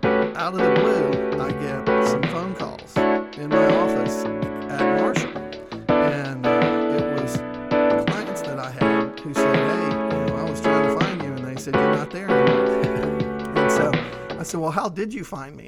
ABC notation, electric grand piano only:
X:1
M:4/4
L:1/16
Q:1/4=82
K:A
V:1 name="Electric grand piano"
[A,CF=GB] z2 [A,CFGB]6- [A,CFGB] [A,CFGB] z4 z | [A,DEFc] z2 [A,DEFc]6- [A,DEFc] [A,DEFc] z4 z | [B,DEAd] z2 [B,DEAd]6- [B,DEAd] [B,DEAd] z4 z | [A,CEGc] z2 [A,CEGc]6- [A,CEGc] [A,CEGc] z4 z |
[A,CF=GB] z2 [A,CFGB]6- [A,CFGB] [A,CFGB] z4 z |]